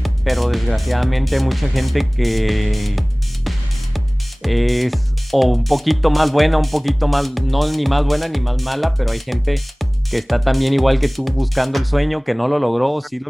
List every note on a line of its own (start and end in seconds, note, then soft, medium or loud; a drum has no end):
0.05 1.98 C#2 medium
0.05 kick loud
0.05 closed hi-hat soft
0.18 closed hi-hat soft
0.30 open hi-hat loud
0.42 closed hi-hat medium
0.54 kick loud
0.54 snare loud
0.54 closed hi-hat medium
0.67 closed hi-hat soft
0.78 open hi-hat medium
0.91 closed hi-hat soft
1.03 kick loud
1.03 closed hi-hat soft
1.15 closed hi-hat soft
1.27 open hi-hat loud
1.40 closed hi-hat soft
1.51 kick loud
1.51 snare loud
1.51 closed hi-hat soft
1.64 closed hi-hat soft
1.76 open hi-hat loud
1.88 closed hi-hat medium
2.00 3.93 E1 medium
2.00 kick loud
2.00 closed hi-hat soft
2.13 closed hi-hat soft
2.25 open hi-hat loud
2.37 closed hi-hat medium
2.49 kick loud
2.49 snare loud
2.49 closed hi-hat soft
2.62 closed hi-hat soft
2.73 open hi-hat medium
2.86 closed hi-hat soft
2.98 kick loud
2.98 closed hi-hat soft
3.10 closed hi-hat soft
3.22 open hi-hat loud
3.35 closed hi-hat soft
3.46 kick loud
3.46 snare loud
3.46 closed hi-hat soft
3.59 closed hi-hat soft
3.71 open hi-hat loud
3.84 closed hi-hat soft
3.95 kick loud
3.95 closed hi-hat soft
4.08 closed hi-hat soft
4.20 open hi-hat loud
4.32 closed hi-hat medium
4.44 kick loud
4.44 closed hi-hat medium
4.57 closed hi-hat soft
4.69 open hi-hat medium
4.81 closed hi-hat soft
4.93 kick loud
4.93 closed hi-hat soft
5.06 closed hi-hat soft
5.17 open hi-hat loud
5.30 closed hi-hat soft
5.42 kick loud
5.42 closed hi-hat soft
5.54 closed hi-hat soft
5.66 open hi-hat medium
5.79 closed hi-hat soft
5.91 kick loud
5.91 closed hi-hat medium
6.03 closed hi-hat soft
6.15 open hi-hat loud
6.27 closed hi-hat medium
6.39 kick loud
6.39 closed hi-hat medium
6.52 closed hi-hat soft
6.64 open hi-hat medium
6.76 closed hi-hat soft
6.88 kick loud
6.88 closed hi-hat soft
7.01 closed hi-hat soft
7.13 open hi-hat loud
7.25 closed hi-hat soft
7.37 kick loud
7.37 closed hi-hat medium
7.50 closed hi-hat soft
7.61 open hi-hat medium
7.74 closed hi-hat soft
7.86 kick loud
7.86 closed hi-hat medium
7.98 closed hi-hat soft
8.10 open hi-hat loud
8.23 closed hi-hat medium
8.35 kick loud
8.35 closed hi-hat medium
8.47 closed hi-hat soft
8.59 open hi-hat medium
8.72 closed hi-hat medium
8.83 kick loud
8.83 closed hi-hat medium
8.96 closed hi-hat soft
9.08 open hi-hat medium
9.20 closed hi-hat soft
9.32 kick medium
9.32 closed hi-hat soft
9.45 closed hi-hat soft
9.57 open hi-hat medium
9.69 closed hi-hat medium
9.81 kick loud
9.81 closed hi-hat soft
9.93 closed hi-hat soft
10.05 open hi-hat loud
10.18 closed hi-hat medium
10.30 kick medium
10.30 closed hi-hat medium
10.42 closed hi-hat soft
10.54 open hi-hat medium
10.67 closed hi-hat medium
10.78 kick loud
10.78 closed hi-hat medium
10.91 closed hi-hat soft
11.03 open hi-hat loud
11.15 closed hi-hat medium
11.27 kick loud
11.27 closed hi-hat medium
11.40 closed hi-hat soft
11.52 open hi-hat medium
11.64 closed hi-hat medium
11.76 kick loud
11.76 clap medium